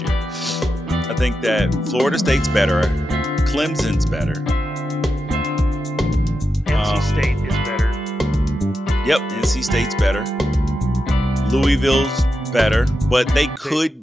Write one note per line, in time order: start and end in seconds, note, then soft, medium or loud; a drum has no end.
0.05 0.86 E3 medium
0.05 0.87 B3 medium
0.05 0.87 G4 medium
0.05 kick loud
0.05 closed hi-hat medium
0.05 shaker soft
0.10 0.88 D5 loud
0.21 shaker soft
0.35 closed hi-hat soft
0.35 shaker medium
0.49 closed hi-hat soft
0.49 shaker soft
0.62 kick loud
0.62 snare medium
0.62 closed hi-hat medium
0.62 shaker soft
0.76 shaker soft
0.88 0.99 E2 medium
0.88 2.24 E3 medium
0.88 2.24 B3 medium
0.88 2.25 G4 medium
0.88 shaker medium
0.93 2.26 D5 loud
1.04 closed hi-hat soft
1.04 shaker soft
1.17 kick loud
1.17 closed hi-hat medium
1.17 shaker soft
1.31 shaker soft
1.45 closed hi-hat soft
1.45 high tom medium
1.45 shaker medium
1.59 1.73 B1 medium
1.59 closed hi-hat soft
1.59 shaker soft
1.72 closed hi-hat medium
1.72 mid tom medium
1.72 shaker soft
1.86 closed hi-hat medium
1.86 mid tom medium
1.86 shaker soft
2.00 snare medium
2.00 mid tom medium
2.00 shaker medium
2.14 closed hi-hat soft
2.14 mid tom medium
2.14 shaker soft
2.26 3.03 D2 medium
2.26 3.06 D3 medium
2.26 3.07 C4 medium
2.26 3.08 F4 medium
2.26 kick loud
2.26 closed hi-hat medium
2.26 crash medium
2.26 shaker soft
2.30 3.09 E5 loud
2.55 closed hi-hat soft
2.55 shaker medium
2.69 closed hi-hat soft
2.69 shaker soft
2.83 kick loud
2.83 snare medium
2.83 closed hi-hat medium
2.83 shaker soft
2.97 shaker soft
3.09 3.20 D2 loud
3.09 4.44 D3 medium
3.09 4.45 C4 medium
3.09 4.46 F4 medium
3.09 shaker medium
3.14 4.46 E5 loud
3.24 closed hi-hat soft
3.24 shaker soft
3.38 kick loud
3.38 closed hi-hat medium
3.38 shaker soft
3.52 shaker soft
3.66 closed hi-hat soft
3.66 shaker medium
3.79 4.13 A1 medium
3.79 snare medium
3.79 closed hi-hat soft
3.79 shaker soft
3.93 kick loud
3.93 closed hi-hat soft
3.93 shaker soft
4.07 closed hi-hat medium
4.20 4.29 A1 medium
4.20 shaker medium
4.35 closed hi-hat soft
4.35 shaker soft
4.46 5.27 D3 medium
4.46 5.27 C4 medium
4.46 5.28 F4 medium
4.46 kick loud
4.46 closed hi-hat medium
4.46 shaker soft
4.50 5.29 E5 loud
4.76 closed hi-hat soft
4.76 shaker medium
4.90 closed hi-hat soft
4.90 shaker soft
5.04 kick loud
5.04 snare medium
5.04 closed hi-hat medium
5.04 shaker soft
5.17 shaker soft
5.29 5.40 D2 medium
5.29 6.38 D3 medium
5.29 6.39 C4 medium
5.29 6.40 F4 medium
5.29 shaker medium
5.33 6.41 E5 loud
5.45 closed hi-hat soft
5.45 shaker soft
5.58 kick loud
5.58 closed hi-hat medium
5.58 shaker soft
5.72 shaker soft
5.85 closed hi-hat soft
5.85 shaker medium
5.99 6.33 A1 medium
5.99 snare medium
5.99 closed hi-hat soft
5.99 shaker soft
6.13 kick loud
6.13 closed hi-hat medium
6.13 shaker soft
6.27 closed hi-hat medium
6.40 6.59 G1 medium
6.40 shaker medium
6.55 closed hi-hat soft
6.55 shaker soft
6.67 7.43 G1 loud
6.67 7.47 G3 medium
6.67 7.48 F4 medium
6.67 7.49 A4 medium
6.67 kick loud
6.67 closed hi-hat medium
6.67 shaker soft
6.72 7.50 B4 loud
6.96 closed hi-hat soft
6.96 shaker medium
7.09 closed hi-hat soft
7.09 shaker soft
7.23 kick loud
7.23 snare medium
7.23 closed hi-hat medium
7.23 shaker soft
7.38 shaker soft
7.50 7.60 G1 loud
7.50 8.85 G3 medium
7.50 8.86 F4 medium
7.50 8.86 A4 medium
7.50 shaker medium
7.54 8.87 B4 loud
7.65 closed hi-hat soft
7.65 shaker soft
7.79 kick loud
7.79 closed hi-hat medium
7.79 shaker soft
7.93 shaker soft
8.06 closed hi-hat soft
8.06 shaker medium
8.20 8.53 D2 medium
8.20 snare medium
8.20 closed hi-hat soft
8.20 shaker soft
8.34 kick loud
8.34 closed hi-hat soft
8.34 shaker soft
8.47 closed hi-hat medium
8.61 8.70 G2 medium
8.61 shaker medium
8.75 closed hi-hat soft
8.75 shaker soft
8.87 9.67 G3 medium
8.87 9.68 F4 medium
8.87 9.69 A4 medium
8.87 kick loud
8.87 closed hi-hat medium
8.87 shaker soft
8.91 9.69 B4 loud
9.16 closed hi-hat soft
9.16 shaker medium
9.30 closed hi-hat soft
9.30 shaker soft
9.43 kick loud
9.43 snare medium
9.43 closed hi-hat soft
9.43 shaker soft
9.57 shaker soft
9.69 9.80 G1 medium
9.69 11.04 G3 medium
9.69 11.05 F4 medium
9.69 11.06 A4 medium
9.69 shaker medium
9.73 11.07 B4 loud
9.85 closed hi-hat soft
9.85 shaker soft
9.99 kick loud
9.99 closed hi-hat medium
9.99 shaker soft
10.12 shaker soft
10.26 closed hi-hat soft
10.26 shaker medium
10.40 10.73 D2 medium
10.40 snare medium
10.40 closed hi-hat soft
10.40 shaker soft
10.53 kick loud
10.53 closed hi-hat soft
10.53 shaker soft
10.68 closed hi-hat soft
10.81 10.99 B1 medium
10.81 shaker medium
10.95 closed hi-hat soft
10.95 shaker soft
11.07 11.83 C2 loud
11.07 11.87 C3 medium
11.07 11.88 B3 medium
11.07 11.89 E4 medium
11.07 kick loud
11.07 closed hi-hat medium
11.07 shaker soft
11.11 11.89 D5 loud
11.36 closed hi-hat soft
11.36 shaker medium
11.50 closed hi-hat soft
11.50 shaker soft
11.63 kick loud
11.63 snare medium
11.63 closed hi-hat medium
11.63 shaker soft
11.77 shaker soft
11.89 12.00 C2 medium
11.89 13.24 C3 medium
11.89 13.25 B3 medium
11.89 13.26 E4 medium
11.89 shaker medium
11.93 13.27 D5 loud
12.05 closed hi-hat soft
12.05 shaker soft
12.18 kick loud
12.18 closed hi-hat medium
12.18 shaker soft
12.32 shaker soft
12.45 closed hi-hat soft
12.45 shaker medium
12.59 12.93 G1 medium
12.59 snare medium
12.59 closed hi-hat soft
12.59 shaker soft
12.73 kick loud
12.73 closed hi-hat soft
12.73 shaker soft
12.87 closed hi-hat soft
13.00 13.10 G1 medium
13.00 shaker medium
13.15 closed hi-hat soft
13.15 shaker soft
13.27 13.56 C3 medium
13.27 13.56 B3 medium
13.27 13.56 E4 medium
13.27 kick loud
13.27 closed hi-hat medium
13.27 shaker soft
13.31 13.56 D5 loud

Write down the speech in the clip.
year. I think that Florida State's better, Clemson's better. NC Um, State is better. Yep, NC State's better. Louisville's better, but they They- could